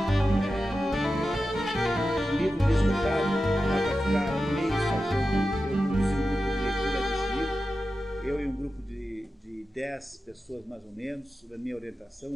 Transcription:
0.00 0.10 E4 medium
0.00 0.88 G4 medium
0.08 0.33 G1 loud
0.08 0.21 D4 loud
0.19 0.40 C#4 medium
0.28 0.39 G3 medium
0.28 0.40 A#3 medium
0.28 0.40 D4 medium
0.41 0.50 D4 medium
0.50 0.75 A1 medium
0.50 0.74 A#3 medium
0.70 0.81 G3 medium
0.70 0.82 A#3 medium
0.70 0.95 C#4 loud
0.70 0.82 D4 medium
0.92 1.17 D2 loud
0.92 1.05 D4 loud
0.92 1.78 A4 loud
1.04 1.25 E4 medium
1.12 1.23 F3 medium
1.12 1.23 A3 medium
1.12 1.24 D4 medium
1.23 1.35 F4 loud
1.33 1.59 B1 medium
1.33 1.55 A4 medium
1.54 1.65 F3 medium
1.54 1.65 A3 medium
1.54 1.66 D4 medium
1.54 1.65 A#4 loud
1.65 1.75 A4 loud
1.75 1.88 A#1 loud
1.75 1.87 G4 loud
1.75 2.35 A#4 loud
1.85 1.97 F4 medium
1.95 2.15 A#1 medium
1.95 2.07 F3 medium
1.95 2.07 A#3 medium
1.95 2.07 D4 medium
1.95 2.18 E4 loud
2.17 2.36 A1 medium
2.17 2.49 D4 medium
2.38 2.58 G1 medium
2.38 2.49 F3 medium
2.38 2.49 A#3 medium
2.38 2.50 D4 medium
2.59 2.85 G1 loud
2.59 2.69 C#4 medium
2.59 4.32 A#4 loud
2.71 2.88 D4 medium
2.80 2.91 G3 medium
2.80 2.91 A#3 medium
2.80 2.92 D4 medium
2.89 3.03 F4 medium
2.89 2.93 G4 medium
3.02 3.27 D2 medium
3.02 3.15 G4 medium
3.14 3.36 F4 medium
3.23 3.33 G3 medium
3.23 3.33 A#3 medium
3.23 3.34 D4 medium
3.35 3.58 E4 medium
3.44 3.69 G1 loud
3.56 3.60 F4 medium
3.56 3.66 F4 medium
3.56 3.58 G4 medium
3.63 3.74 G3 medium
3.63 3.75 A#3 medium
3.63 3.75 D4 medium
3.63 3.86 G4 loud
3.85 4.10 C#2 medium
3.85 3.93 A#4 loud
3.91 4.01 C#5 medium
4.00 4.17 A#4 loud
4.05 4.16 G3 medium
4.05 4.16 A#3 medium
4.05 4.17 D4 medium
4.27 4.52 D2 loud
4.27 4.39 C#4 medium
4.27 5.13 A4 loud
4.37 4.59 D4 medium
4.46 4.58 F3 medium
4.46 4.58 A3 medium
4.46 4.59 D4 medium
4.58 4.68 F4 medium
4.69 4.94 A1 loud
4.69 4.74 F4 medium
4.69 4.72 G4 loud
4.69 4.80 G4 medium
4.79 4.91 F4 medium
4.89 5.00 F3 medium
4.89 5.00 A3 medium
4.89 5.00 D4 medium
4.89 5.00 E4 medium
5.01 5.13 F4 medium
5.10 5.35 G1 loud
5.10 5.53 G4 medium
5.10 5.73 G4 medium
5.31 5.42 G3 medium
5.31 5.42 A#3 medium
5.31 5.42 D4 medium
5.52 5.77 D2 loud
5.52 5.65 A4 loud
5.66 5.72 A4 medium
5.72 5.83 G3 medium
5.72 5.83 A#3 medium
5.72 5.84 D4 medium
5.72 5.92 G4 medium
5.90 9.03 G3 medium
5.90 9.05 A#3 medium
5.90 8.35 A#4 medium
5.94 9.05 G1 loud
5.94 9.07 D4 medium
5.94 8.36 G4 loud

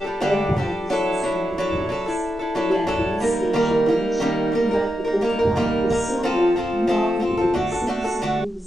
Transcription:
0.04 0.21 G3 soft
0.04 0.20 D4 soft
0.04 0.20 G4 soft
0.04 0.21 A4 medium
0.21 0.56 G2 medium
0.21 0.56 D3 medium
0.21 0.55 G3 medium
0.21 0.56 D4 medium
0.21 0.56 G4 medium
0.21 0.57 A4 medium
0.57 0.89 G3 medium
0.57 0.89 D4 medium
0.57 0.91 G4 medium
0.57 0.92 A4 medium
0.90 1.22 F#3 medium
0.90 1.22 D4 medium
0.90 1.24 E4 medium
0.90 1.25 A4 medium
1.23 1.57 F#3 medium
1.23 1.57 D4 medium
1.23 1.58 E4 medium
1.23 1.58 A4 medium
1.58 1.88 F#3 medium
1.58 1.89 D4 medium
1.58 1.90 E4 medium
1.58 1.91 A4 medium
1.89 2.06 F#3 medium
1.89 2.07 D4 medium
1.89 2.06 E4 medium
1.89 2.05 A4 medium
2.06 2.41 D4 soft
2.06 2.40 E4 medium
2.06 2.38 A4 soft
2.39 2.55 D4 soft
2.39 2.56 E4 medium
2.39 2.56 A4 medium
2.55 2.72 F#3 medium
2.55 2.73 D4 medium
2.55 2.71 E4 medium
2.55 2.70 A4 medium
2.71 2.86 D4 soft
2.71 2.87 E4 medium
2.71 2.87 A4 medium
2.87 3.20 F#3 medium
2.87 3.21 D4 medium
2.87 3.22 E4 medium
2.87 3.22 A4 medium
3.20 3.53 G3 medium
3.20 3.54 A#3 medium
3.20 3.54 D#4 medium
3.20 3.55 A#4 medium
3.53 3.88 D#3 medium
3.53 3.85 G3 medium
3.53 3.87 A#3 medium
3.53 3.87 D#4 medium
3.53 3.89 A#4 medium
3.86 4.20 G3 medium
3.86 4.21 A#3 medium
3.86 4.20 D#4 medium
3.86 4.21 A#4 medium
4.20 4.54 D#3 medium
4.20 4.51 G3 medium
4.20 4.52 A#3 medium
4.20 4.54 D#4 medium
4.20 4.54 A#4 medium
4.52 4.70 G3 medium
4.52 4.71 A#3 medium
4.52 4.72 D#4 medium
4.52 4.70 A#4 medium
4.71 5.06 A#3 soft
4.71 5.06 D#4 medium
4.71 5.03 A#4 medium
5.05 5.21 A#3 soft
5.05 5.21 D#4 medium
5.05 5.22 A#4 medium
5.21 5.38 G3 medium
5.21 5.39 A#3 medium
5.21 5.39 D#4 medium
5.21 5.38 A#4 medium
5.39 5.56 A#3 soft
5.39 5.55 D#4 medium
5.39 5.56 A#4 medium
5.56 5.89 D#3 medium
5.56 5.89 G3 medium
5.56 5.89 A#3 medium
5.56 5.89 D#4 medium
5.56 5.90 A#4 medium
5.90 6.23 G3 medium
5.90 6.23 A#3 medium
5.90 6.23 D#4 medium
5.90 6.24 A#4 medium
6.23 6.55 F3 medium
6.23 6.56 C4 medium
6.23 6.57 F4 medium
6.23 6.57 A4 medium
6.56 6.86 F3 medium
6.56 6.88 C4 medium
6.56 6.88 F4 medium
6.56 6.89 A4 medium
6.87 7.18 F3 medium
6.87 7.20 C4 medium
6.87 7.21 F4 medium
6.87 7.22 A4 medium
7.20 7.38 F3 medium
7.20 7.38 C4 medium
7.20 7.38 F4 medium
7.20 7.36 A4 medium
7.37 7.54 C4 soft
7.37 7.55 F4 soft
7.37 7.54 A4 medium
7.54 7.71 D3 medium
7.54 7.71 A3 medium
7.54 7.72 D4 medium
7.54 7.72 F#4 medium
7.54 7.71 A4 medium
7.72 7.87 D4 soft
7.72 7.88 F#4 medium
7.72 7.88 A4 medium
7.87 8.04 A3 medium
7.87 8.05 D4 medium
7.87 8.04 F#4 medium
7.87 8.03 A4 medium
8.04 8.21 D4 soft
8.04 8.22 F#4 medium
8.04 8.21 A4 medium
8.22 8.45 D3 medium
8.22 8.45 A3 medium
8.22 8.45 D4 medium
8.22 8.45 F#4 medium
8.22 8.45 A4 medium

